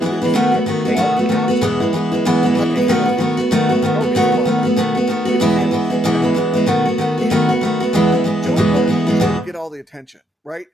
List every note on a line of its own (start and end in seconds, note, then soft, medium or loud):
0.02 0.22 E3 medium
0.02 0.22 G#3 medium
0.02 0.21 B3 medium
0.02 0.20 E4 medium
0.22 0.34 E3 medium
0.22 0.35 G#3 medium
0.22 0.34 B3 medium
0.22 0.35 E4 medium
0.34 0.53 B2 loud
0.34 0.54 D#3 medium
0.34 0.54 A3 loud
0.34 0.53 B3 loud
0.34 0.51 F#4 loud
0.52 0.66 A3 soft
0.52 0.67 B3 medium
0.52 0.66 F#4 medium
0.66 0.85 D#3 medium
0.66 0.86 A3 medium
0.66 0.85 B3 medium
0.66 0.84 F#4 medium
0.85 0.96 A3 medium
0.85 0.97 B3 medium
0.85 0.98 F#4 medium
0.96 1.16 B2 medium
0.96 1.17 D#3 medium
0.96 1.17 A3 medium
0.96 1.16 B3 medium
0.96 1.15 F#4 loud
1.16 1.28 A3 medium
1.16 1.30 B3 medium
1.16 1.30 F#4 medium
1.29 1.48 D#3 medium
1.29 1.49 A3 medium
1.29 1.48 B3 medium
1.29 1.47 F#4 medium
1.48 1.62 A3 medium
1.48 1.62 B3 medium
1.48 1.61 F#4 medium
1.61 1.80 E2 medium
1.61 1.80 B2 medium
1.61 1.81 E3 loud
1.61 1.81 G#3 medium
1.61 1.80 B3 medium
1.61 1.79 E4 medium
1.80 1.92 E3 medium
1.80 1.93 G#3 medium
1.80 1.94 B3 soft
1.80 1.93 E4 medium
1.93 2.12 E3 medium
1.93 2.13 G#3 medium
1.93 2.12 B3 medium
1.93 2.10 E4 medium
2.12 2.25 E3 soft
2.12 2.25 G#3 medium
2.12 2.26 B3 medium
2.12 2.25 E4 medium
2.25 2.44 E2 medium
2.25 2.44 B2 medium
2.25 2.45 E3 medium
2.25 2.44 G#3 medium
2.25 2.43 B3 loud
2.25 2.42 E4 loud
2.43 2.54 E3 medium
2.43 2.56 G#3 medium
2.43 2.57 B3 medium
2.43 2.56 E4 medium
2.55 2.75 E3 medium
2.55 2.76 G#3 medium
2.55 2.76 B3 medium
2.55 2.74 E4 medium
2.76 2.89 E3 medium
2.76 2.89 G#3 medium
2.76 2.88 B3 medium
2.76 2.89 E4 medium
2.88 3.07 B2 medium
2.88 3.08 D#3 loud
2.88 3.08 A3 loud
2.88 3.07 B3 medium
2.88 3.04 F#4 loud
3.05 3.19 A3 medium
3.05 3.19 B3 medium
3.05 3.19 F#4 medium
3.18 3.38 D#3 medium
3.18 3.39 A3 medium
3.18 3.38 B3 medium
3.18 3.36 F#4 medium
3.37 3.51 A3 medium
3.37 3.51 B3 medium
3.37 3.51 F#4 medium
3.51 3.70 B2 medium
3.51 3.71 D#3 loud
3.51 3.71 A3 medium
3.51 3.70 B3 loud
3.51 3.68 F#4 loud
3.69 3.82 A3 medium
3.69 3.83 B3 medium
3.69 3.83 F#4 medium
3.82 4.02 D#3 medium
3.82 4.02 A3 medium
3.82 4.01 B3 medium
3.82 4.00 F#4 medium
4.01 4.15 A3 medium
4.01 4.15 B3 medium
4.01 4.14 F#4 medium
4.15 4.34 B2 medium
4.15 4.34 D#3 medium
4.15 4.34 A3 medium
4.15 4.33 B3 loud
4.15 4.31 F#4 loud
4.32 4.46 A3 soft
4.32 4.47 B3 medium
4.32 4.46 F#4 medium
4.45 4.65 D#3 medium
4.45 4.66 A3 medium
4.45 4.64 B3 medium
4.45 4.62 F#4 medium
4.63 4.77 A3 medium
4.63 4.77 B3 medium
4.63 4.77 F#4 medium
4.76 4.96 B2 medium
4.76 4.97 D#3 medium
4.76 4.97 A3 medium
4.76 4.96 B3 medium
4.76 4.94 F#4 medium
4.95 5.08 A3 medium
4.95 5.09 B3 medium
4.95 5.09 F#4 medium
5.07 5.28 D#3 medium
5.07 5.28 A3 medium
5.07 5.26 B3 medium
5.07 5.24 F#4 medium
5.25 5.41 A3 medium
5.25 5.40 B3 medium
5.25 5.40 F#4 medium
5.40 5.60 E2 medium
5.40 5.60 B2 medium
5.40 5.60 E3 medium
5.40 5.59 G#3 medium
5.40 5.58 B3 loud
5.40 5.56 E4 loud
5.58 5.70 E3 soft
5.58 5.71 G#3 medium
5.58 5.72 B3 medium
5.58 5.72 E4 medium
5.71 5.91 E3 medium
5.71 5.91 G#3 medium
5.71 5.90 B3 medium
5.71 5.89 E4 medium
5.90 6.04 E3 soft
5.90 6.04 G#3 medium
5.90 6.05 B3 medium
5.90 6.04 E4 medium
6.04 6.23 E2 medium
6.04 6.24 B2 loud
6.04 6.24 E3 medium
6.04 6.23 G#3 loud
6.04 6.22 B3 loud
6.04 6.21 E4 medium
6.22 6.33 E3 medium
6.22 6.35 G#3 medium
6.22 6.36 B3 medium
6.22 6.36 E4 medium
6.35 6.54 E3 medium
6.35 6.55 G#3 medium
6.35 6.54 B3 medium
6.35 6.52 E4 medium
6.54 6.67 E3 medium
6.54 6.67 G#3 medium
6.54 6.67 B3 medium
6.54 6.67 E4 medium
6.66 6.86 B2 medium
6.66 6.86 D#3 medium
6.66 6.87 A3 medium
6.66 6.86 B3 medium
6.66 6.84 F#4 medium
6.85 6.98 A3 soft
6.85 7.00 B3 soft
6.85 6.99 F#4 medium
6.98 7.18 D#3 medium
6.98 7.18 A3 medium
6.98 7.18 B3 medium
6.98 7.16 F#4 medium
7.18 7.30 A3 soft
7.18 7.31 B3 medium
7.18 7.31 F#4 medium
7.30 7.50 B2 medium
7.30 7.50 D#3 loud
7.30 7.50 A3 loud
7.30 7.49 B3 loud
7.30 7.48 F#4 loud
7.49 7.62 A3 soft
7.49 7.62 B3 medium
7.49 7.62 F#4 medium
7.61 7.81 D#3 medium
7.61 7.82 A3 medium
7.61 7.81 B3 medium
7.61 7.79 F#4 medium
7.80 7.94 A3 medium
7.80 7.94 B3 medium
7.80 7.94 F#4 medium
7.93 8.13 E2 medium
7.93 8.13 B2 medium
7.93 8.13 E3 medium
7.93 8.13 G#3 loud
7.93 8.12 B3 loud
7.93 8.11 E4 medium
8.12 8.23 E3 soft
8.12 8.24 G#3 soft
8.12 8.25 B3 medium
8.12 8.26 E4 medium
8.24 8.44 E3 medium
8.24 8.45 G#3 medium
8.24 8.43 B3 medium
8.24 8.42 E4 medium
8.44 8.56 E3 medium
8.44 8.57 G#3 medium
8.44 8.57 B3 medium
8.44 8.57 E4 medium
8.56 8.76 E2 medium
8.56 8.76 B2 medium
8.56 8.76 E3 medium
8.56 8.75 G#3 medium
8.56 8.74 B3 loud
8.56 8.73 E4 loud
8.74 8.86 E3 medium
8.74 8.88 G#3 medium
8.74 8.88 B3 medium
8.74 8.88 E4 medium
8.88 9.07 E3 medium
8.88 9.07 G#3 medium
8.88 9.07 B3 medium
8.88 9.05 E4 medium
9.07 9.20 E3 medium
9.07 9.20 G#3 medium
9.07 9.20 B3 medium
9.07 9.20 E4 medium
9.20 9.36 E2 medium
9.20 9.36 B2 medium
9.20 9.36 E3 medium
9.20 9.36 G#3 medium
9.20 9.36 B3 medium
9.20 9.37 E4 loud